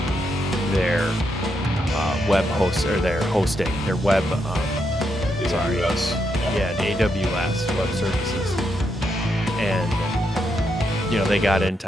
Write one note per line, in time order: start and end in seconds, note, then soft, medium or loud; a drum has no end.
0.08 0.49 F#1 medium
0.08 0.52 F#2 loud
0.08 0.52 C#3 loud
0.08 0.53 F#3 loud
0.08 kick loud
0.08 open hi-hat medium
0.52 0.73 G1 loud
0.52 0.74 G2 medium
0.52 0.74 D3 loud
0.52 0.74 G3 medium
0.52 snare loud
0.52 open hi-hat medium
0.74 1.17 A1 loud
0.74 1.19 A2 medium
0.74 1.19 E3 loud
0.74 1.19 A3 loud
0.74 kick loud
0.98 open hi-hat medium
1.19 1.64 B1 medium
1.19 1.64 F#2 medium
1.19 1.64 B2 loud
1.19 kick loud
1.43 snare medium
1.64 1.85 C#1 medium
1.64 1.86 C#2 medium
1.64 1.86 G#2 loud
1.64 1.86 C#3 medium
1.64 mid tom loud
1.76 floor tom loud
1.87 2.05 D1 medium
1.87 2.08 D2 medium
1.87 2.08 A2 medium
1.87 2.09 D3 loud
1.87 2.10 B4 loud
1.87 kick loud
1.87 crash loud
2.08 2.26 D1 medium
2.08 2.29 D2 medium
2.08 2.29 A2 medium
2.08 2.54 D5 medium
2.31 2.48 D1 loud
2.31 2.52 D2 medium
2.31 2.52 A2 medium
2.31 2.53 D3 loud
2.31 snare loud
2.31 open hi-hat medium
2.53 2.71 D1 medium
2.53 2.74 D2 medium
2.53 2.74 A2 medium
2.53 2.76 B4 medium
2.76 2.93 D1 medium
2.76 2.97 D2 medium
2.76 2.98 A2 medium
2.76 2.98 D3 medium
2.76 2.99 A4 medium
2.76 kick loud
2.76 open hi-hat medium
2.99 3.16 D1 medium
2.99 3.19 D2 medium
2.99 3.20 A2 medium
2.99 3.21 A4 medium
2.99 kick medium
3.19 3.55 A1 medium
3.19 3.41 D2 medium
3.19 3.41 A2 medium
3.19 snare loud
3.19 open hi-hat medium
3.42 3.63 D2 medium
3.42 3.64 A2 medium
3.42 kick medium
3.65 3.83 D1 medium
3.65 3.86 D2 loud
3.65 3.87 A2 loud
3.65 3.87 D3 loud
3.65 kick loud
3.65 open hi-hat medium
3.86 4.04 B1 medium
3.86 4.07 D2 medium
3.86 4.08 A2 medium
4.08 4.27 D1 loud
4.08 4.31 D2 medium
4.08 4.31 A2 medium
4.08 4.31 D3 medium
4.08 snare loud
4.08 open hi-hat medium
4.32 4.50 A1 loud
4.32 4.53 D2 medium
4.32 4.53 A2 medium
4.55 4.73 D1 medium
4.55 4.76 D2 medium
4.55 4.76 A2 medium
4.55 4.77 D3 medium
4.55 4.77 D5 loud
4.55 kick loud
4.55 open hi-hat medium
4.77 4.95 D1 loud
4.77 4.98 D2 medium
4.77 4.98 A2 medium
4.77 5.00 E5 loud
5.00 5.18 D1 medium
5.00 5.20 D2 medium
5.00 5.20 A2 loud
5.00 5.23 D5 medium
5.00 snare loud
5.00 open hi-hat medium
5.22 5.40 A1 medium
5.22 5.42 D2 medium
5.22 5.43 A2 medium
5.22 5.45 D5 loud
5.22 kick medium
5.44 5.62 B0 medium
5.44 5.66 B1 loud
5.44 5.66 F#2 loud
5.44 5.66 B2 loud
5.44 5.68 E5 loud
5.44 kick loud
5.44 open hi-hat medium
5.67 5.85 B0 medium
5.67 5.88 B1 medium
5.67 5.88 F#2 medium
5.67 5.88 D5 medium
5.89 6.07 B0 loud
5.89 6.11 B1 medium
5.89 6.11 F#2 medium
5.89 6.12 B2 medium
5.89 6.11 D5 loud
5.89 snare loud
5.89 open hi-hat medium
6.11 6.29 B0 medium
6.11 6.33 B1 medium
6.11 6.33 F#2 medium
6.11 6.34 E5 medium
6.34 6.52 B0 medium
6.34 6.55 B1 medium
6.34 6.56 F#2 medium
6.34 6.56 B2 loud
6.34 6.55 D5 medium
6.34 kick loud
6.34 open hi-hat medium
6.56 6.74 B0 medium
6.56 6.77 B1 medium
6.56 6.78 F#2 medium
6.56 6.78 D5 loud
6.56 kick medium
6.78 7.13 F#1 loud
6.78 6.99 B1 medium
6.78 7.00 F#2 loud
6.78 7.01 E5 medium
6.78 snare loud
6.78 open hi-hat medium
7.02 7.22 B1 medium
7.02 7.22 F#2 loud
7.02 7.24 D5 medium
7.02 kick medium
7.23 7.41 B0 loud
7.23 7.46 B1 loud
7.23 7.46 F#2 loud
7.23 7.46 B2 loud
7.23 8.56 B4 loud
7.23 kick loud
7.23 open hi-hat medium
7.46 7.63 A1 medium
7.46 7.67 B1 medium
7.46 7.67 F#2 medium
7.68 7.86 B0 loud
7.68 7.89 B1 medium
7.68 7.90 F#2 loud
7.68 7.90 B2 loud
7.68 snare loud
7.68 open hi-hat medium
7.90 8.08 F#1 medium
7.90 8.11 B1 medium
7.90 8.12 F#2 medium
8.04 snare soft
8.13 8.31 B0 medium
8.13 8.34 B1 medium
8.13 8.34 F#2 medium
8.13 8.34 B2 loud
8.13 kick loud
8.13 open hi-hat medium
8.35 8.53 B0 medium
8.35 8.56 B1 medium
8.35 8.57 F#2 medium
8.57 8.74 B0 medium
8.57 8.79 B1 medium
8.57 8.79 F#2 medium
8.57 snare loud
8.57 open hi-hat medium
8.80 9.03 B0 medium
8.80 9.00 B1 medium
8.80 9.01 F#2 medium
8.80 kick medium
9.02 9.20 A1 loud
9.02 9.23 A2 loud
9.02 9.24 E3 loud
9.02 9.24 A3 loud
9.02 9.91 C#4 medium
9.02 9.91 E4 medium
9.02 9.91 A4 medium
9.02 kick loud
9.02 crash loud
9.23 9.41 A1 medium
9.23 9.46 A2 medium
9.23 9.45 E3 medium
9.47 9.65 A1 loud
9.47 9.68 A2 loud
9.47 9.68 E3 loud
9.47 9.69 A3 loud
9.47 9.58 B5 loud
9.47 snare loud
9.47 open hi-hat medium
9.69 9.87 A1 loud
9.69 9.90 A2 medium
9.69 9.90 E3 medium
9.69 9.81 B5 medium
9.81 9.92 A5 loud
9.91 10.09 A1 medium
9.91 10.13 A2 medium
9.91 10.13 E3 medium
9.91 10.13 A3 medium
9.91 10.80 C#4 medium
9.91 10.81 E4 medium
9.91 10.81 A4 medium
9.91 10.03 B5 medium
9.91 kick loud
9.91 open hi-hat medium
10.04 10.14 A5 medium
10.13 10.31 A1 medium
10.13 10.34 A2 medium
10.13 10.34 E3 medium
10.13 10.23 F#5 medium
10.13 kick medium
10.23 10.35 A5 medium
10.35 10.70 E1 medium
10.35 10.57 A2 medium
10.35 10.57 E3 medium
10.35 10.45 F#5 loud
10.35 snare loud
10.35 open hi-hat medium
10.45 10.56 F5 loud
10.56 10.79 A2 medium
10.56 10.79 E3 medium
10.56 10.67 E5 loud
10.56 kick medium
10.67 10.79 F#5 loud
10.79 10.98 A1 loud
10.79 11.02 A2 loud
10.79 11.01 E3 loud
10.79 11.02 A3 loud
10.79 11.69 C#4 medium
10.79 11.69 E4 medium
10.79 11.69 A4 medium
10.79 10.91 E5 medium
10.79 kick loud
10.79 open hi-hat medium
10.89 11.02 B4 loud
11.00 11.19 G1 loud
11.00 11.23 A2 medium
11.00 11.23 E3 medium
11.00 11.69 A4 loud
11.23 11.42 A1 loud
11.23 11.46 A2 medium
11.23 11.47 E3 loud
11.23 11.47 A3 loud
11.23 snare loud
11.23 open hi-hat medium
11.45 11.63 E1 medium
11.45 11.68 A2 medium
11.45 11.68 E3 medium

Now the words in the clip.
their uh, web host or their hosting, their web. Um, AWS, sorry, yeah. yeah, AWS web services, and you know they got into